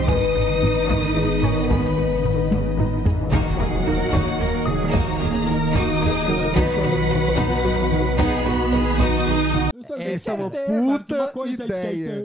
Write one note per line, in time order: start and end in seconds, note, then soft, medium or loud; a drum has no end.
0.00 3.28 D#4 medium
0.00 1.12 D#5 medium
0.00 3.28 D#5 medium
0.00 0.58 F5 medium
0.00 1.12 D#6 medium
0.00 0.58 F6 medium
0.06 3.32 G#1 medium
0.06 0.18 G#1 medium
0.06 0.32 D#3 medium
0.06 3.29 D#3 medium
0.06 0.24 G#3 loud
0.06 3.33 B3 medium
0.06 2.41 D#4 medium
0.06 1.70 D#4 medium
0.06 0.87 B4 medium
0.06 3.13 B4 medium
0.06 3.09 D#5 medium
0.06 1.70 D#6 loud
0.06 taiko loud
0.33 0.44 G#1 medium
0.33 0.41 C#3 medium
0.33 0.51 B3 medium
0.61 0.72 G#1 medium
0.61 0.69 D#3 medium
0.61 0.78 B3 medium
0.61 taiko low-mid medium
0.87 0.98 G#1 medium
0.87 1.13 D#3 medium
0.87 1.06 G#3 medium
0.87 1.15 A#4 medium
0.87 taiko medium
1.14 1.25 G#1 medium
1.14 1.22 C#3 soft
1.14 1.33 D#4 medium
1.14 1.42 G#4 medium
1.42 1.52 G#1 medium
1.42 1.51 D#3 medium
1.42 1.60 G#4 medium
1.42 1.69 A#4 medium
1.42 3.01 C#5 soft
1.42 3.01 C#6 medium
1.42 taiko low-mid medium
1.70 1.78 G#1 medium
1.70 1.95 D#3 medium
1.70 1.87 G#3 medium
1.70 2.51 B3 medium
1.70 2.92 B4 medium
1.70 2.50 B5 medium
1.70 taiko loud
1.97 2.05 G#1 soft
1.97 2.05 C#3 soft
1.97 2.14 B3 medium
2.24 2.33 G#1 soft
2.24 2.33 D#3 soft
2.24 2.41 B3 medium
2.24 taiko low-mid medium
2.51 2.60 G#1 medium
2.51 2.76 C#3 medium
2.51 2.68 G#3 medium
2.51 taiko high medium
2.77 2.87 G#1 soft
2.77 3.05 D#3 medium
2.77 2.96 D#4 medium
2.77 3.28 B4 soft
2.77 3.29 A#5 soft
2.77 taiko low-mid medium
3.05 3.13 G#1 soft
3.05 3.32 E3 medium
3.05 3.22 G#4 medium
3.05 taiko low medium
3.31 6.58 D#1 medium
3.31 3.40 D#2 medium
3.31 9.71 D#3 medium
3.31 3.49 D#3 loud
3.31 4.90 F#3 medium
3.31 3.57 A#3 medium
3.31 6.52 A#3 medium
3.31 3.57 D#4 medium
3.31 9.71 D#4 medium
3.31 3.58 F#4 medium
3.31 9.71 D#5 medium
3.31 4.90 F#5 loud
3.31 taiko loud
3.31 impact medium
3.58 3.68 D#2 medium
3.58 3.66 A#3 medium
3.58 3.76 A#3 medium
3.58 3.86 G#4 medium
3.58 3.67 A#4 medium
3.85 3.95 D#2 medium
3.85 3.95 D#3 medium
3.85 3.94 A#3 medium
3.85 3.95 D#4 medium
3.85 4.03 D#4 medium
3.85 3.93 F#4 medium
3.85 4.12 A#4 medium
4.11 4.21 D#2 medium
4.11 4.30 D#3 medium
4.11 4.36 A#3 medium
4.11 4.37 D#4 medium
4.11 4.40 F#4 medium
4.11 5.71 C#5 medium
4.11 5.71 C#6 medium
4.11 taiko medium
4.37 4.48 D#2 medium
4.37 4.46 A#3 medium
4.37 4.57 A#3 medium
4.37 4.45 A#4 medium
4.37 4.67 A#4 medium
4.65 4.76 D#3 medium
4.65 4.77 D#4 medium
4.65 4.94 G#4 medium
4.65 6.24 D#5 soft
4.65 6.24 D#6 medium
4.65 taiko mid medium
4.90 5.02 D#2 medium
4.90 5.10 D#3 loud
4.90 5.17 A#3 medium
4.90 5.73 A#3 medium
4.90 5.18 D#4 medium
4.90 5.21 F#4 medium
4.90 taiko loud
4.95 5.74 A#5 loud
5.19 5.29 D#2 medium
5.19 5.27 A#3 medium
5.19 5.37 A#3 medium
5.19 5.48 G#4 medium
5.19 5.27 A#4 medium
5.46 5.56 D#2 medium
5.46 5.58 D#3 medium
5.46 5.54 A#3 medium
5.46 5.65 D#4 medium
5.46 5.58 D#4 medium
5.46 5.54 F#4 medium
5.46 5.75 A#4 medium
5.73 5.83 D#2 medium
5.73 5.92 D#3 medium
5.73 5.99 A#3 medium
5.73 5.99 D#4 medium
5.73 6.56 D#4 loud
5.73 6.03 F#4 medium
5.73 6.56 D#6 loud
5.73 taiko medium
6.00 6.10 D#2 medium
6.00 6.08 A#3 medium
6.00 6.18 A#3 medium
6.00 6.30 G#4 medium
6.00 6.08 A#4 medium
6.00 7.60 A#5 medium
6.29 6.39 D#3 medium
6.29 6.39 D#4 medium
6.29 6.57 A#4 medium
6.29 taiko mid medium
6.55 9.71 B1 medium
6.55 6.65 B1 medium
6.55 8.16 F#3 loud
6.55 6.81 B3 loud
6.55 6.72 B3 loud
6.55 9.71 B3 medium
6.55 6.81 D#4 loud
6.55 8.15 B4 medium
6.55 8.18 F#5 loud
6.55 taiko loud
6.83 6.92 B1 medium
6.83 6.92 D#4 medium
6.83 7.00 F#4 medium
6.83 6.91 B4 medium
7.10 7.19 B1 medium
7.10 7.20 D#3 medium
7.10 7.18 B3 medium
7.10 7.20 D#4 medium
7.10 7.18 F#4 medium
7.10 7.27 B4 medium
7.36 7.46 B1 medium
7.36 7.62 B3 medium
7.36 7.54 B3 medium
7.36 7.62 D#4 loud
7.36 8.96 B4 medium
7.36 8.96 B5 medium
7.36 taiko medium
7.65 7.73 B1 medium
7.65 7.74 D#4 medium
7.65 7.81 F#4 medium
7.65 7.73 B4 medium
7.91 8.01 D#3 medium
7.91 8.01 D#4 medium
7.91 taiko mid medium
8.18 8.27 B1 loud
8.18 8.98 B3 loud
8.18 8.35 B3 loud
8.18 8.44 B3 loud
8.18 8.44 D#4 loud
8.18 8.45 G#4 loud
8.18 9.71 F#5 medium
8.18 8.98 B5 loud
8.18 taiko loud
8.45 8.54 B1 medium
8.45 8.53 D#4 medium
8.45 8.73 F#4 medium
8.45 8.62 F#4 medium
8.45 8.53 B4 medium
8.72 8.81 B1 medium
8.72 8.82 D#3 medium
8.72 8.82 B3 medium
8.72 8.82 D#4 medium
8.72 8.81 F#4 medium
8.72 8.99 G#4 loud
8.72 8.89 B4 medium
8.99 9.08 B1 medium
8.99 9.15 B3 loud
8.99 9.25 B3 loud
8.99 9.71 D#4 loud
8.99 9.25 D#4 loud
8.99 9.27 F#4 loud
8.99 9.71 D#6 loud
8.99 taiko medium
9.27 9.35 B1 medium
9.27 9.35 D#4 medium
9.27 9.43 F#4 medium
9.27 9.54 G#4 medium
9.27 9.36 B4 medium
9.53 9.62 D#3 loud
9.53 9.62 D#4 medium
9.53 9.71 F#4 loud
9.53 taiko mid medium